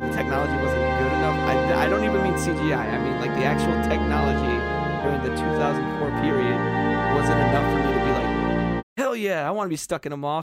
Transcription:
Already playing: cello section D#2, double bass section D#2, tuba D#2, trombone section D#3 A#3, french horn section C4, clarinet D#4, trumpet G4, violin section G4 C5, flute C5, oboe G5
0.07 viola section A#3
0.36 viola section D#4
0.65 viola section A#3
0.93 viola section G3
1.21 viola section D#3
1.48 viola section G3
1.75 viola section A#3
2.03 viola section D#4
2.29 viola section A#3
2.57 viola section G3
2.84 cello section D2, tuba D2, double bass section D2, viola section D3 G#3, trombone section F3, french horn section A#3, clarinet F4, violin section F4 A#4, trumpet G#4, flute A#4, oboe G#5
3.13 viola section F3
3.39 viola section G#3
3.67 viola section A#3
3.94 french horn section G#3, viola section G#3, clarinet F4, flute G#4, violin section G#4, oboe G#5
4.22 viola section F3
4.48 viola section D3
4.74 viola section F3
4.99 cello section D#2, tuba D#2, double bass section D#2, trombone section D#3, viola section D#3 G3, french horn section A#3, clarinet D#4, violin section D#4 A#4, trumpet G4, flute A#4, oboe G5
5.27 viola section G3
5.53 viola section A#3, oboe G#5
5.80 viola section G3
6.07 tuba A#1, double bass section A#1, cello section A#2, viola section D3 F3, trombone section F3 A#3, french horn section G3, violin section D4 G4, clarinet D4, trumpet D4, flute G4, oboe A#5
6.35 viola section F3
6.63 viola section A#3
6.91 viola section F3
7.17 viola section D3
7.45 viola section F3
7.72 viola section A#3
7.98 viola section F3
8.24 viola section D3
8.50 viola section F3
8.76 viola section A#3

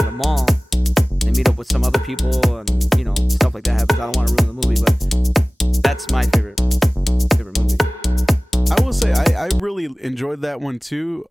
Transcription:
0.24 analog synth bass B1, closed hi-hat
0.37 shaker
0.48 kick, shaker
0.72 analog synth bass B1, closed hi-hat
0.86 closed hi-hat, shaker
0.97 kick, shaker
1.10 analog synth bass F#1
1.21 analog synth bass B1, closed hi-hat
1.35 shaker
1.46 kick, shaker
1.70 analog synth bass B1, closed hi-hat
1.84 shaker
1.94 kick, cross-stick, shaker
2.19 analog synth bass B1, closed hi-hat
2.32 shaker
2.43 kick, shaker
2.68 analog synth bass B1, closed hi-hat
2.81 closed hi-hat, shaker
2.92 kick, shaker
3.06 analog synth bass F#1
3.16 analog synth bass B1, closed hi-hat
3.30 shaker
3.41 kick, shaker
3.65 analog synth bass B1, closed hi-hat
3.79 shaker
3.90 kick, cross-stick, shaker
4.14 analog synth bass B1, closed hi-hat
4.27 shaker
4.38 kick, shaker
4.63 analog synth bass B1, closed hi-hat
4.76 closed hi-hat, shaker
4.87 kick, shaker
5.01 analog synth bass F#1, shaker
5.11 analog synth bass B1, closed hi-hat
5.25 shaker
5.36 kick, shaker
5.60 analog synth bass B1, closed hi-hat
5.74 shaker
5.85 kick, cross-stick, shaker
6.09 analog synth bass B1, closed hi-hat
6.23 shaker
6.33 kick, shaker
6.58 analog synth bass B1, closed hi-hat
6.71 closed hi-hat, shaker
6.82 kick, shaker
6.96 analog synth bass F#1
7.07 analog synth bass B1, closed hi-hat
7.20 shaker
7.31 kick, shaker
7.55 analog synth bass B1, closed hi-hat
7.69 shaker
7.80 kick, cross-stick, shaker
8.04 analog synth bass B1, closed hi-hat
8.18 shaker
8.29 kick, shaker
8.53 analog synth bass B1, closed hi-hat
8.67 closed hi-hat, shaker
8.77 kick, shaker
8.91 analog synth bass F#1
9.02 analog synth bass B1, closed hi-hat
9.15 shaker
9.26 kick, shaker
9.51 analog synth bass B1, closed hi-hat

